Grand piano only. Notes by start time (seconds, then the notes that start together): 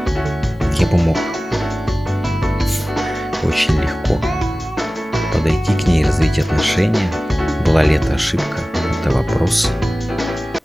0.15 A3 C#4 E4 F#4
0.60 A3 C#4 E4 F#4
1.14 A3 C#4 E4 F#4
1.33 A3 C#4 E4 F#4
1.60 A3 C#4 E4 F#4
2.05 A3 B3 D4 F#4
2.42 A3 B3 D4 A4
2.87 A3 B3 D4 F#4
3.05 A3 B3 D4 F#4
3.50 A3 B3 D4 F#4
3.77 A3 C#4 E4 F#4
4.22 A3 C#4 E4 F#4
4.77 A3 C#4 E4 A4
4.95 A3 C#4 E4 A4
5.21 A3 C#4 E4 A4
5.67 A3 B3 D4 F#4
6.03 A3 B3 D4 F#4
6.48 A3 B3 D4 F#4
6.67 A3 B3 D4 F#4
7.11 A3 B3 D4 F#4
7.38 A3 C#4 E4 F#4
7.83 A3 C#4 E4 F#4
8.37 A3 C#4 E4 A4
8.55 A3 C#4 E4 A4
8.82 A3 C#4 E4 A4
9.27 B3 C#4 E4 G4
9.63 B3 C#4 E4 G4
10.09 B3 C#4 E4 G4
10.27 B3 C#4 E4 G4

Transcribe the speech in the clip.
Я бы мог очень легко. Подойти к ней и развить отношения. Была ли это ошибка? Это вопрос.